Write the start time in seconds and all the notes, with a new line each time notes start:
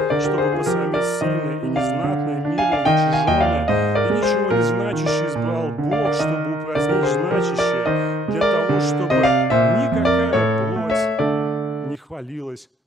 Already playing: G#4 C5
0.10 D3 A#4 D5
0.24 G4 A#4
0.38 G#4 C5
0.52 F4 G#4
0.66 F3 G4 A#4
0.94 A#4 D5
1.21 D#3 C5 D#5
1.63 C3
1.76 D5 F5
2.04 D3
2.45 D4
2.58 F5 G#5
2.72 D5 F5
2.85 D#3 D#5 G5
3.13 F5 G#5
3.27 D#2 D#5 G5
3.41 D5 F5
3.68 G#2 C5 D#5
3.95 A#4 D5
4.10 G#3
4.23 G#4 C5
4.50 A#2 F4 A#4
4.93 D#3
5.06 A#4 D5
5.35 A#2
5.78 D3
5.91 D5 F5
6.05 A#4 D5
6.19 D#3 A#4 D#5
6.75 D3 A#4 D5
6.89 G4 A#4
7.03 G#4 C5
7.31 F3 G4 A#4
7.58 A#4 D5
7.86 D#3 C5 D#5
8.28 G#3
8.41 A#4 D5
8.69 D3
9.10 C3 C5 D#5
9.23 D5 F5
9.50 A#2 C5 E5
9.92 F2
10.05 A#4 D5
10.33 A2 A4 C#5
10.76 A3
10.90 C#5 E5
11.19 D3 A3 D4 A4 D5